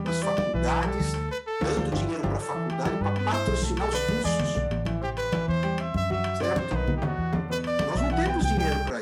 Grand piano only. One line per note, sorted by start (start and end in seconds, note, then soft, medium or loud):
0.07 0.20 E3 medium
0.07 0.20 E4 medium
0.22 0.48 G3 medium
0.22 0.48 G4 medium
0.53 0.78 E3 medium
0.53 0.79 E4 medium
0.84 1.10 G3 medium
0.84 1.10 G4 medium
1.15 1.28 A3 medium
1.15 1.28 A4 medium
1.61 1.71 C4 medium
1.61 1.71 D4 loud
1.61 1.71 F4 loud
1.77 1.87 C4 medium
1.77 1.87 D4 medium
1.77 1.87 F4 medium
1.92 2.02 D4 loud
1.92 2.02 F4 medium
1.92 2.02 G4 loud
2.23 2.33 D4 medium
2.23 2.33 F4 medium
2.23 2.33 G4 loud
2.54 2.80 E3 medium
2.54 2.80 E4 medium
2.54 2.80 E5 medium
2.85 3.10 G3 medium
2.85 3.11 G4 medium
2.85 3.11 G5 medium
3.16 3.29 B3 medium
3.16 3.29 B4 medium
3.16 3.29 B5 medium
3.32 3.57 E4 medium
3.32 3.57 E5 medium
3.32 3.57 E6 medium
3.62 3.88 A3 medium
3.62 3.88 A4 medium
3.62 3.88 A5 medium
3.93 4.18 D3 medium
3.93 4.19 D4 medium
3.93 4.19 D5 medium
4.24 4.49 G#3 medium
4.24 4.49 G#4 medium
4.24 4.49 G#5 medium
4.55 4.80 D3 medium
4.55 4.80 D4 medium
4.55 4.80 D5 medium
4.86 4.99 E3 medium
4.86 4.99 E4 medium
4.86 4.99 E5 medium
5.01 5.27 C3 medium
5.01 5.27 C4 medium
5.01 5.27 C5 medium
5.32 5.58 E3 medium
5.32 5.58 E4 medium
5.32 5.58 E5 medium
5.63 5.76 G3 medium
5.63 5.76 G4 medium
5.63 5.76 G5 medium
5.79 6.04 C4 medium
5.79 6.04 C5 medium
5.79 6.04 C6 medium
6.10 6.35 F#3 medium
6.10 6.35 F#4 medium
6.10 6.36 F#5 medium
6.41 6.66 C3 medium
6.41 6.66 C4 medium
6.41 6.66 C5 medium
6.72 6.97 D#3 medium
6.72 6.97 D#4 medium
6.72 6.98 D#5 medium
7.03 7.28 B2 medium
7.03 7.28 B3 medium
7.03 7.28 B4 medium
7.34 7.46 D3 medium
7.34 7.47 D4 medium
7.34 7.47 D5 medium
7.49 7.74 B2 medium
7.49 7.75 B3 medium
7.49 7.75 B4 medium
7.80 8.05 D3 medium
7.80 8.05 D4 medium
7.80 8.06 D5 medium
8.10 8.23 E3 medium
8.10 8.24 E4 medium
8.10 8.24 E5 medium
8.26 8.51 B3 medium
8.26 8.52 B4 medium
8.26 8.52 B5 medium
8.57 8.82 G3 medium
8.57 8.82 G4 medium
8.57 8.83 G5 medium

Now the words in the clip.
nas faculdades, dando dinheiro para a faculdade para patrocinar os cursos. Certo? Nós não temos dinheiro para